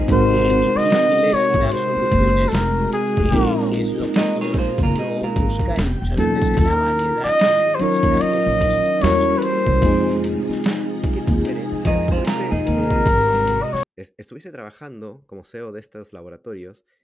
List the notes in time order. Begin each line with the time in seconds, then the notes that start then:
Already playing: C3 G#3 C4 D#4 F4 G#4
0.08 G#1 G#3 C4 D#4 F#4 A#4, kick, closed hi-hat
0.12 C5
0.35 snare
0.50 closed hi-hat
0.75 D#5, muted upright bass stroke, snare
0.90 snare, closed hi-hat
1.30 C#5, muted upright bass stroke, closed hi-hat
1.54 G#1, kick, closed hi-hat
1.67 C#5
1.71 C5, closed hi-hat
1.96 muted upright bass stroke
2.12 F#1, kick, closed hi-hat
2.48 A4, closed hi-hat
2.53 F1 A#4, snare
2.93 G#4, closed hi-hat
3.17 F1, kick
3.31 A#1 G#3 A#3 C4 D#4 F4, kick, closed hi-hat
3.35 A#4
3.59 snare
3.74 closed hi-hat
3.99 muted upright bass stroke, snare
4.14 A#4 D#5, snare, closed hi-hat
4.41 G#4 C#5, snare
4.54 muted upright bass stroke, kick, snare, closed hi-hat
4.58 F4 C5
4.78 F#1, kick, closed hi-hat
4.83 F4 A#4
4.96 D#4 G#4, closed hi-hat
5.21 F4 A#4, muted upright bass stroke
5.36 G#1, kick, closed hi-hat
5.59 kick, closed hi-hat
5.76 E1 B2 G5, snare, closed hi-hat
6.02 E1
6.16 E2 F#3 A#3 C#4 D#4 F4 A4, closed hi-hat
6.42 kick
6.57 D#2 D#3 C#4 F4 A#4, kick, closed hi-hat
6.84 snare
6.99 closed hi-hat
7.24 D#5, muted upright bass stroke, snare
7.39 snare, closed hi-hat
7.75 C5
7.79 F#3 C#4 D#4 F4 A#4 C#5, muted upright bass stroke, closed hi-hat
8.03 D#2, kick, closed hi-hat
8.21 D#5, muted upright bass stroke, closed hi-hat
8.46 A#1
8.61 kick, closed hi-hat
9.00 E2 E3 G3 A#3 C#4 E4 F#4 C#5, closed hi-hat
9.04 A#4, snare
9.38 B4
9.42 C5, closed hi-hat
9.67 C2, kick
9.82 F2 C3 F3 G#3 C4 D#4 F4 G#4, kick, closed hi-hat
10.09 snare
10.24 closed hi-hat
10.49 muted upright bass stroke, snare
10.64 snare, closed hi-hat
11.04 muted upright bass stroke, kick, closed hi-hat
11.28 D#2, kick, closed hi-hat
11.45 closed hi-hat
11.72 muted upright bass stroke
11.85 F2 A#4 D#5, kick, closed hi-hat
12.08 C5, kick
12.12 F4
12.25 F4 A#4, snare, closed hi-hat
12.51 F2 D#4 G#4
12.66 D#2 A#4, closed hi-hat
12.91 kick
13.05 G#1 G#3 F#4, kick, closed hi-hat
13.33 snare
13.47 closed hi-hat
13.63 D#5
13.73 C#5, muted upright bass stroke, snare